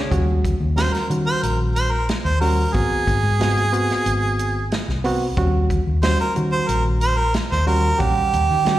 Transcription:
Already playing: C#4 D4
0.00 G#3
0.11 D#2 G3 C#4 F#4, kick, closed hi-hat
0.45 kick, closed hi-hat
0.61 D#2
0.76 G3 C#4 F#4 C5, snare, closed hi-hat
0.93 A#4, snare, closed hi-hat
1.09 D#3 G3 C#4 F#4, closed hi-hat
1.26 C5
1.42 A#1 A#4, closed hi-hat
1.76 C5, closed hi-hat
1.91 A#4
2.09 snare, closed hi-hat
2.25 D#2 C5
2.40 G3 C#4 F#4 A#4, open hi-hat
2.73 G#1 B3 C4 F#4 G#4, kick, closed hi-hat
2.91 muted fingered electric bass stroke
3.07 G#1, kick, closed hi-hat
3.23 G#2
3.40 B3 C4 F#4, snare, closed hi-hat
3.57 closed hi-hat
3.72 B3 C4 F#4, closed hi-hat
3.90 snare, closed hi-hat
4.06 G#1, closed hi-hat
4.39 closed hi-hat
4.72 snare, closed hi-hat
4.88 C2, snare
5.04 B3 C4 F#4, open hi-hat
5.37 D#2 G3 C#4 F#4, kick, closed hi-hat
5.70 kick, closed hi-hat
5.87 D#2
6.03 G3 C#4 F#4 C5, snare, closed hi-hat
6.19 A#4, closed hi-hat
6.35 D#3 G3 C#4 F#4, closed hi-hat
6.52 C5
6.68 A#1 A#4, closed hi-hat
7.01 C5, closed hi-hat
7.17 A#4
7.34 snare, closed hi-hat
7.52 D#2 C5, snare
7.66 G3 C#4 F#4 A#4, open hi-hat
7.99 A#1 G3 C#4 G4 F#5, kick, closed hi-hat
8.18 muted fingered electric bass stroke
8.33 D#2, closed hi-hat
8.51 D#3
8.64 G3 C#4 F#4, snare, closed hi-hat

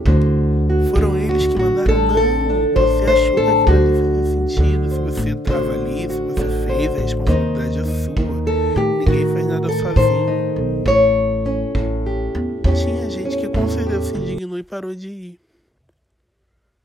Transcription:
0.06 D2 D3 F#4 C5, kick
0.70 F#4
0.96 D2 D3, kick
1.29 F#4
1.56 A1 F#4
1.85 A1 D3 A4, kick
2.17 A4
2.50 D4
2.76 A1 D3 C5, kick
3.08 C5
3.37 A1 A4
3.67 D2 D3 F#4, kick
4.57 D2 D3, kick
4.91 C5
5.17 A1
5.47 A1 D3 F#4 C5, kick
6.10 F#4
6.37 A1 D3, kick
6.70 C5
6.98 A1
7.27 D#2 D#3 D#4 C5, kick
7.88 D#4
8.17 D#2 D#3, kick
8.47 A4
8.76 A2 G4
9.06 A2 D#3 F#4, kick
9.69 A4
9.96 A2 D#3 C5, kick
10.28 D#4
10.56 B1
10.86 A1 A2 C#5, kick
11.46 C#4
11.75 A1 A2, kick
12.06 G4
12.35 E2
12.64 E2 A2 C#4 G4, kick
13.25 C#4
13.54 E2 A2, kick
13.87 G4
14.15 F#1

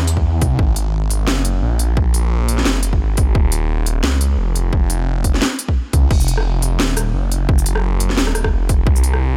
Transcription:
Already playing: E2
0.07 closed hi-hat
0.17 kick
0.42 C2, kick, closed hi-hat
0.59 G#1, kick
0.76 closed hi-hat
1.10 closed hi-hat
1.27 F#1, snare
1.45 closed hi-hat
1.62 A#1
1.79 closed hi-hat
1.97 kick
2.14 closed hi-hat
2.48 closed hi-hat
2.58 snare
2.65 F#1, snare
2.83 closed hi-hat
2.93 kick
3.00 G#1
3.17 kick, closed hi-hat
3.35 D#1, kick
3.52 closed hi-hat
3.86 closed hi-hat
4.04 C#2, snare
4.21 closed hi-hat
4.38 F1
4.56 closed hi-hat
4.73 kick
4.90 closed hi-hat
5.24 kick, closed hi-hat
5.34 snare
5.42 snare
5.59 closed hi-hat
5.68 kick
5.93 C#2, kick, closed hi-hat
6.10 F1, kick, crash
6.20 shaker
6.28 closed hi-hat
6.38 cross-stick
6.62 closed hi-hat
6.80 D#1, snare
6.97 cross-stick, closed hi-hat, shaker
7.14 F#1
7.32 closed hi-hat
7.49 kick
7.58 shaker
7.66 closed hi-hat
7.76 cross-stick
8.00 closed hi-hat
8.10 snare
8.17 D#1, snare
8.27 cross-stick
8.35 cross-stick, closed hi-hat
8.44 kick, cross-stick
8.52 F1
8.69 kick, closed hi-hat
8.87 C2, kick
8.96 shaker
9.04 closed hi-hat
9.14 cross-stick

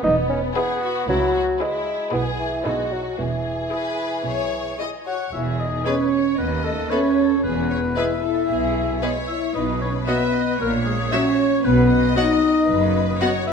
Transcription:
0.03 E1 E2 B3 D#4
0.29 C#4
0.56 B3 E4 G#4 B4
0.82 F#4
1.08 C#2 C#3 F#3 E4
1.35 F#4
1.60 G#3 E4 G#4 B4
2.12 B1 B2 B3 E4 G#4 B4
2.39 E3
2.64 B1 B2 G#3 D#4 F#4 A4 B4
2.92 F#3
3.18 E1 E2 E3 G#4
3.72 E4 G#4 B4
4.25 B1 B2 C#5
4.79 E4 G#4 D#5
5.06 F#4 C#5 F#5
5.33 E1 E2 E4 G#4 E5
5.59 D#4 D#5
5.85 G#3 B3 C#4 G#4 B4 C#5
6.12 C#5
6.38 D#2 B3 B4 D#5
6.63 A3 A4
6.89 A3 B3 C#4 A4 B4 C#5
7.17 A4
7.37 C#4
7.43 E1 E2 B3 G#4 B4
7.70 C#5
7.96 G#3 B3 E4 G#4 B4 E5
8.24 A4
8.49 B1 B2 G#4
9.01 G#3 B3 G#4 B4 C#5
9.28 E4 E5
9.54 B1 B2 D#4 B4 D#5
9.80 C#4 C#5
10.06 F#3 B3 F#4 B4 D#5 E5
10.34 D#5
10.60 A#1 A#2 A#3 A#4 C#5
10.85 G#3 G#4
11.11 F#3 C#4 F#4 C#5 E5
11.64 B1 B2 B3 B4
11.91 D#5
12.16 F#3 B3 D#4 F#4 D#5 F#5
12.69 F#1 F#2 B4
13.21 F#3 B3 F#4 C#5 D#5 F#5
13.47 E4 B4 E5

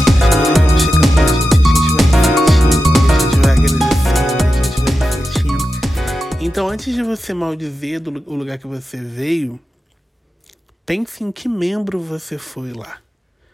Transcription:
Already playing: D#6
0.07 G#1, kick, snare, closed hi-hat, shaker
0.21 C#3 C#4 F#4 G#4 B4 F5, closed hi-hat, shaker
0.32 D#3 C#4 F#4 G#4 B4 F5, open hi-hat, shaker
0.45 closed hi-hat, shaker
0.55 D#2 D#3 C#4 F4 F#4 A#4 D#5, kick, closed hi-hat, shaker
0.69 closed hi-hat, shaker
0.80 open hi-hat, shaker
0.93 D#2, closed hi-hat, shaker
1.03 kick, snare, closed hi-hat, shaker
1.16 D#3 C#4 F4 F#4 A#4 D#5, snare, closed hi-hat
1.27 A#1, open hi-hat, shaker
1.41 closed hi-hat, shaker
1.51 kick, closed hi-hat, shaker
1.65 D#2 C#6, closed hi-hat
1.75 C#6, open hi-hat, shaker
1.89 closed hi-hat, shaker
1.99 A#1, kick, snare, closed hi-hat, shaker
2.13 D#3 C#4 F4 F#4 A#4 F5, closed hi-hat, shaker
2.24 D#3 C#4 F4 F#4 A#4 F5, open hi-hat, shaker
2.37 C#6, closed hi-hat, shaker
2.47 D#2 D#3 C#4 F4 F#4 A#4 D#5, kick, closed hi-hat, shaker
2.61 closed hi-hat, shaker
2.72 open hi-hat, shaker
2.85 D#2 C#6, closed hi-hat, shaker
2.95 C#6, kick, snare, closed hi-hat, shaker
3.09 D#3 C#4 F4 F#4 A#4 D#5, closed hi-hat, shaker
3.19 A#1, open hi-hat, shaker
3.33 kick, closed hi-hat, shaker
3.44 kick, closed hi-hat, shaker
3.57 D#2, closed hi-hat
3.68 open hi-hat, shaker
3.81 G#5, snare, closed hi-hat, shaker
3.91 B1, kick, snare, closed hi-hat, shaker
4.05 B2 C#4 F4 F#4 A#4 F5, closed hi-hat, shaker
4.16 B2 C#4 F#4 G#4 B4 F#5, open hi-hat, shaker
4.29 closed hi-hat, shaker
4.40 B1 B2 C#4 F#4 G#4 B4 D#5, kick, closed hi-hat, shaker
4.53 closed hi-hat, shaker
4.64 open hi-hat, shaker
4.77 B1, closed hi-hat, shaker
4.87 kick, snare, closed hi-hat, shaker
5.00 B2 C#4 F#4 G#4 B4 D#5, snare, closed hi-hat
5.12 F#1, open hi-hat, shaker
5.25 closed hi-hat, shaker
5.35 kick, closed hi-hat, shaker
5.49 B1 C#6, closed hi-hat
5.59 C#6, open hi-hat, shaker
5.73 closed hi-hat, shaker
5.83 F#1, kick, snare, closed hi-hat, shaker
5.97 B2 C#4 F#4 G#4 B4 F#5, closed hi-hat, shaker
6.08 C#3 C#4 F#4 G#4 B4 F#5, open hi-hat, shaker
6.21 C#6, closed hi-hat, shaker
6.32 C#2 C#3 C#4 F#4 G#4 B4 D#5, kick, closed hi-hat, shaker
6.45 closed hi-hat, shaker
6.56 open hi-hat, shaker
6.69 C#2, closed hi-hat, shaker
6.79 kick, snare, closed hi-hat, shaker
6.93 C#3 C#4 F#4 G#4 B4 D#5, closed hi-hat, shaker
7.03 G#1, open hi-hat, shaker
7.17 kick, closed hi-hat, shaker
7.28 kick, closed hi-hat, shaker
7.41 G#1, closed hi-hat, shaker
7.51 open hi-hat, shaker
7.64 snare, closed hi-hat, shaker
7.75 C#2, kick, snare, closed hi-hat, shaker
7.89 C#3 C#4 F#4 G#4 B4 F5, closed hi-hat, shaker
7.99 C#3 C#4 F#4 G#4 B4 F5, open hi-hat, shaker
8.13 closed hi-hat, shaker

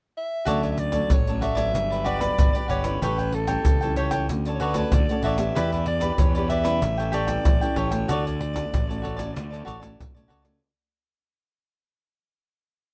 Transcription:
0.17 E5
0.45 D2 D3 F#3 A3 C#4 F#4 A4 C#5 D5, pandeiro, shaker, surdo
0.62 A4 C#5 D5, pandeiro, shaker, surdo
0.72 E5
0.77 D5, muted cavaquinho stroke, pandeiro, shaker
0.92 F#3 A3 C#4 A4 C#5 D5, pandeiro, shaker, surdo
1.10 A1 A2 C#5, pandeiro, shaker, surdo
1.27 F#3 A3 C#4 A4 C#5 D5, pandeiro, shaker
1.41 F#4 A4 C#5 D5 E5, pandeiro, shaker
1.55 F#3 B3 D4 A4 C#5 D5, pandeiro, shaker, surdo
1.74 G1 G2, muted cavaquinho stroke, pandeiro, shaker, surdo
1.90 G4 B4 D5, pandeiro, shaker
2.04 F#4 G4 B4 D5, pandeiro, shaker, surdo
2.19 F#3 B3 D4 G4 B4 D5, pandeiro, shaker, surdo
2.38 G1 D3, pandeiro, shaker, surdo
2.53 F#3 B3 D4 G4 B4 D5, pandeiro, shaker
2.68 G1 F#4 G4 B4 C#5 D5, pandeiro, shaker
2.83 G3 C#4 E4 G4 B4 D5, pandeiro, shaker
3.02 A1 A2 G4 A4 B4 C#5 G5, pandeiro, shaker, surdo
3.18 A4 C#5 G5, pandeiro, shaker, surdo
3.32 A4, muted cavaquinho stroke, pandeiro
3.48 G3 C#4 E4 A4 C#5 G5, pandeiro, shaker, surdo
3.65 C#2 E3, pandeiro, shaker, surdo
3.81 G3 C#4 E4 A4 C#5 G5, pandeiro, shaker
3.96 G4 A4 C#5 G5, pandeiro, shaker
4.11 A4 C#5 G5, pandeiro, shaker, surdo
4.29 D2 D3 A3 C#4 F#4, muted cavaquinho stroke, pandeiro, shaker, surdo
4.45 A4 C#5 D5, pandeiro, shaker
4.55 C#5
4.60 F#4 A4 B4 C#5 D5, pandeiro
4.74 A3 C#4 F#4 C#5 D5, pandeiro, shaker, surdo
4.78 A4
4.92 D2 A2 D5, pandeiro, shaker, surdo
5.09 A3 C#4 F#4 A4 C#5 D5, pandeiro, shaker
5.23 A1 F#4 A4 C#5 D5 E5, pandeiro
5.37 B3 D4 G4 A4 C#5 D5, pandeiro, shaker
5.55 E2 E3 E4 G4 B4 D5, pandeiro, shaker, surdo
5.72 G4 B4 D5, pandeiro, shaker, surdo
5.86 D5, muted cavaquinho stroke, pandeiro
6.00 B3 D4 G4 B4 D5, pandeiro, shaker, surdo
6.18 E2 B2 C#5, pandeiro, shaker, surdo
6.35 B3 D4 G4 B4 D5, pandeiro, shaker
6.48 E4 G4 B4 D5 E5, pandeiro, shaker
6.64 G3 C#4 E4 G4 B4 D5, pandeiro, shaker, surdo
6.81 A1 A2, muted cavaquinho stroke, pandeiro, shaker, surdo
6.97 A4 C#5 G5, pandeiro, shaker
7.12 G4 A4 C#5 D5 G5, pandeiro, shaker
7.27 G3 C#4 E4 A4 G5, pandeiro, shaker, surdo
7.45 A1 E3, pandeiro, shaker, surdo
7.61 G3 C#4 E4 A4 C#5 G5, pandeiro, shaker
7.76 A1 G4 A4 C#5 G5, pandeiro
7.91 A3 F#4 A4 C#5 G5, pandeiro, shaker
8.08 D2 D3 F#4 A4 C#5 D5, pandeiro, shaker, surdo
8.25 C#5 D5, pandeiro, shaker, surdo
8.40 muted cavaquinho stroke, pandeiro
8.53 A3 C#4 F#4 A4 D5, pandeiro, shaker, surdo
8.71 A1 A2, pandeiro, shaker, surdo
8.87 A3 C#4 F#4 A4 C#5 D5, pandeiro, shaker
9.02 F#4 A4 C#5 D5, pandeiro
9.17 A3 C#4 F#4 A4 C#5 D5, pandeiro, shaker, surdo
9.34 D2 D3 A3 F#4, muted cavaquinho stroke, pandeiro, shaker, surdo
9.50 A4 C#5 D5, pandeiro, shaker
9.65 A1 F#4 A4 C#5 D5, pandeiro, shaker, surdo
9.80 A3 C#4 F#4 A4 C#5 D5, pandeiro, shaker, surdo
9.99 B1 A2, pandeiro, shaker, surdo
10.14 A3 C#4 F#4 A4 C#5 D5, pandeiro, shaker
10.28 C#2 F#4 A4 C#5 D5, pandeiro
10.42 A3 A4 C#5 D5, pandeiro, shaker
10.46 C#4 F#4

